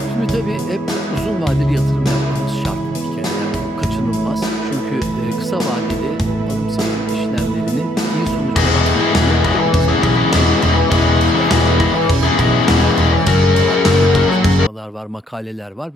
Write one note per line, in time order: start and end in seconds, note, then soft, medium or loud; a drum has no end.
0.00 1.43 C#2 medium
0.00 0.59 C#3 medium
0.00 0.86 G#3 medium
0.00 0.58 C#4 soft
0.00 1.17 E4 medium
0.00 3.80 G#4 medium
0.00 3.80 C#5 medium
0.00 3.80 E5 medium
0.00 8.52 B5 medium
0.00 closed hi-hat soft
0.29 2.65 E3 soft
0.29 kick medium
0.29 closed hi-hat medium
0.59 2.95 B3 medium
0.59 closed hi-hat soft
0.88 1.76 G#3 medium
0.88 snare medium
0.88 closed hi-hat medium
1.17 2.06 E4 medium
1.17 kick medium
1.17 closed hi-hat soft
1.47 3.79 C#2 medium
1.47 2.95 C#3 medium
1.47 kick medium
1.47 closed hi-hat medium
1.77 2.34 G#3 medium
1.77 closed hi-hat soft
2.06 3.54 E4 medium
2.06 snare medium
2.06 closed hi-hat medium
2.35 3.22 G#3 soft
2.35 closed hi-hat soft
2.65 5.01 E3 medium
2.65 kick medium
2.65 closed hi-hat medium
2.95 3.87 B3 medium
2.95 closed hi-hat medium
3.24 3.83 G#3 medium
3.24 snare medium
3.24 closed hi-hat medium
3.54 4.42 E4 medium
3.54 kick medium
3.54 closed hi-hat soft
3.83 6.16 A1 medium
3.83 5.32 A2 medium
3.83 8.52 A4 medium
3.83 8.52 B4 medium
3.83 8.52 E5 medium
3.83 kick medium
3.83 closed hi-hat medium
4.13 4.70 A3 medium
4.13 closed hi-hat medium
4.42 5.89 E4 medium
4.42 snare medium
4.42 closed hi-hat medium
4.71 5.59 A3 medium
4.71 closed hi-hat soft
5.01 6.49 E3 medium
5.01 kick medium
5.01 closed hi-hat medium
5.31 6.79 B3 medium
5.31 closed hi-hat soft
5.60 6.47 A3 medium
5.60 snare medium
5.60 closed hi-hat medium
5.90 6.76 E4 medium
5.90 kick medium
5.90 closed hi-hat soft
6.19 8.52 A1 medium
6.19 7.67 A2 medium
6.19 kick medium
6.19 closed hi-hat medium
6.48 7.06 A3 medium
6.48 closed hi-hat soft
6.78 8.25 E4 medium
6.78 snare medium
6.78 closed hi-hat medium
7.07 7.95 A3 medium
7.07 closed hi-hat soft
7.37 8.56 E3 medium
7.37 kick medium
7.37 closed hi-hat medium
7.67 8.56 B3 medium
7.67 closed hi-hat soft
7.96 8.56 A3 medium
7.96 snare medium
7.96 closed hi-hat medium
8.26 8.56 E4 medium
8.26 kick medium
8.26 closed hi-hat soft
8.56 8.92 E1 medium
8.56 10.03 E2 medium
8.56 9.14 E3 medium
8.56 9.15 G#3 loud
8.56 9.01 B3 loud
8.56 9.00 E4 loud
8.56 14.67 G#4 medium
8.56 8.99 G#4 loud
8.56 14.67 C#5 medium
8.56 13.23 E5 medium
8.56 13.23 B5 loud
8.56 kick loud
8.56 crash loud
8.56 crash medium
8.85 9.43 E4 medium
8.85 crash medium
9.00 9.15 B3 medium
9.00 9.16 E4 medium
9.00 9.16 G#4 medium
9.14 9.50 E1 medium
9.14 10.30 E3 loud
9.14 10.32 G#3 medium
9.14 9.43 G#3 loud
9.14 9.44 B3 loud
9.14 9.44 E4 medium
9.14 9.45 G#4 loud
9.14 snare loud
9.14 crash medium
9.43 9.59 G#3 medium
9.43 9.58 B3 medium
9.43 10.91 E4 medium
9.43 9.58 E4 medium
9.43 9.58 G#4 medium
9.43 kick medium
9.43 crash medium
9.58 muted overdriven electric guitar stroke medium
9.73 9.92 E1 loud
9.73 12.10 C#4 medium
9.73 kick loud
9.73 crash loud
9.88 10.01 B3 medium
9.88 10.02 E4 medium
9.88 10.03 G#4 medium
10.02 10.21 B1 medium
10.02 10.61 E3 medium
10.02 10.31 G#3 medium
10.02 10.18 B3 medium
10.02 10.17 E4 medium
10.02 10.16 G#4 medium
10.02 kick medium
10.02 crash medium
10.17 10.31 B3 medium
10.17 10.31 E4 medium
10.17 10.32 G#4 medium
10.31 10.51 E1 medium
10.31 10.89 E3 loud
10.31 10.61 G#3 loud
10.31 11.50 G#3 medium
10.31 10.61 B3 loud
10.31 10.61 E4 loud
10.31 10.63 G#4 loud
10.31 snare loud
10.31 crash loud
10.61 10.80 E1 medium
10.61 12.09 E3 medium
10.61 10.76 G#3 medium
10.61 10.75 B3 medium
10.61 10.75 E4 medium
10.61 10.75 G#4 medium
10.61 crash medium
10.76 muted overdriven electric guitar stroke medium
10.90 11.27 E1 loud
10.90 12.39 E2 medium
10.90 11.48 E3 medium
10.90 11.49 G#3 loud
10.90 11.35 B3 loud
10.90 11.34 E4 loud
10.90 11.33 G#4 loud
10.90 kick loud
10.90 crash medium
11.21 11.79 E4 medium
11.21 crash medium
11.34 11.49 B3 medium
11.34 11.49 E4 medium
11.34 11.51 G#4 medium
11.49 11.86 E1 medium
11.49 12.08 E3 loud
11.49 11.79 G#3 loud
11.49 12.68 G#3 medium
11.49 11.78 B3 loud
11.49 11.79 E4 loud
11.49 11.80 G#4 loud
11.49 snare loud
11.49 crash medium
11.79 11.94 G#3 medium
11.79 11.93 B3 medium
11.79 13.27 E4 medium
11.79 11.93 E4 medium
11.79 11.94 G#4 medium
11.79 kick medium
11.79 crash medium
11.94 muted overdriven electric guitar stroke medium
12.10 12.27 E1 loud
12.10 14.44 C#4 medium
12.10 kick loud
12.10 crash loud
12.23 12.37 B3 medium
12.23 12.38 E4 medium
12.23 12.40 G#4 medium
12.38 12.57 B1 medium
12.38 12.97 E3 medium
12.38 12.68 G#3 medium
12.38 12.54 B3 medium
12.38 12.53 E4 medium
12.38 12.52 G#4 medium
12.38 kick medium
12.38 crash medium
12.53 12.67 B3 medium
12.53 12.68 E4 medium
12.53 12.69 G#4 medium
12.67 12.86 E1 loud
12.67 13.25 E3 loud
12.67 12.97 G#3 loud
12.67 13.30 G#3 medium
12.67 12.97 B3 loud
12.67 12.97 E4 loud
12.67 12.99 G#4 loud
12.67 snare loud
12.67 crash medium
12.97 13.15 E1 medium
12.97 13.27 E3 medium
12.97 13.14 G#3 medium
12.97 13.12 B3 medium
12.97 13.12 E4 medium
12.97 13.12 G#4 medium
12.97 crash medium
13.13 muted overdriven electric guitar stroke medium
13.26 13.62 F#1 loud
13.26 13.85 F#3 loud
13.26 14.67 F#3 medium
13.26 13.72 C#4 loud
13.26 13.71 F#4 loud
13.26 13.70 A#4 loud
13.26 14.67 F#5 medium
13.26 14.67 A#5 loud
13.26 kick loud
13.26 crash loud
13.56 14.14 G#4 medium
13.56 crash medium
13.70 13.85 C#4 medium
13.70 13.86 F#4 medium
13.70 13.86 A#4 medium
13.85 14.21 F#1 loud
13.85 14.14 F#3 loud
13.85 14.67 A#3 medium
13.85 14.15 C#4 loud
13.85 14.16 F#4 loud
13.85 14.16 A#4 loud
13.85 snare loud
13.85 crash medium
14.14 14.59 F#3 medium
14.14 14.30 C#4 medium
14.14 14.29 F#4 medium
14.14 14.67 G#4 medium
14.14 14.29 A#4 medium
14.14 kick medium
14.14 crash medium
14.30 muted overdriven electric guitar stroke medium
14.44 14.62 F#1 loud
14.44 14.67 C#4 medium
14.44 kick loud
14.44 crash medium
14.59 14.67 C#4 medium
14.59 14.67 F#4 medium
14.59 14.67 A#4 medium